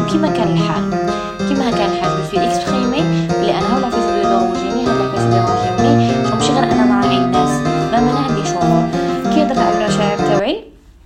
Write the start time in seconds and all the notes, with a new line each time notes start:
Already playing: C3 G#3 C5
0.11 G3
0.27 F3
0.43 E3
0.59 G#3
0.76 G3
0.92 F3
1.08 G#3 C5
1.40 G3 C5
1.56 A#4 C#5
1.72 F3 G#4 D#5
1.88 F5
2.04 D#3 G4 D#5
2.36 F3 F4
2.51 C#5
2.67 G3 D#4 C5
2.83 A#4
2.99 E3 C5
3.30 F3 A#4 C#5
3.61 G3 G#4 C5
3.77 G4
3.92 G#3 F4 A#4
4.08 C5
4.24 A#3 D#5
4.40 C#5
4.55 C4 C5
4.70 A#4
4.86 C3 D#4 G4 C5
5.17 A#2 G5
5.31 G#4 F5
5.47 G#2 A#4 D#5
5.63 C5
5.78 A#2 A#3 A#4 D5
6.09 C3 C5
6.24 G#4
6.40 D3 G4 A#4
6.56 F4
6.71 B2 B3 G4 G5
7.02 C3 G#4 F5
7.34 D3 G4 D#5
7.49 D5
7.65 D#3 C4 F4 C5
7.81 G4
7.97 D3 A#4
8.12 G#4
8.28 D#3 G4
8.45 F4
8.61 E3 A#3 G4 G5
8.93 F3 C#4
9.09 C4
9.25 G3 A#3
9.56 F3 G#3 G#4 F5
9.72 D5
9.87 D#3 G3 C5
10.03 A#4
10.19 D3 F3 C5
10.35 D5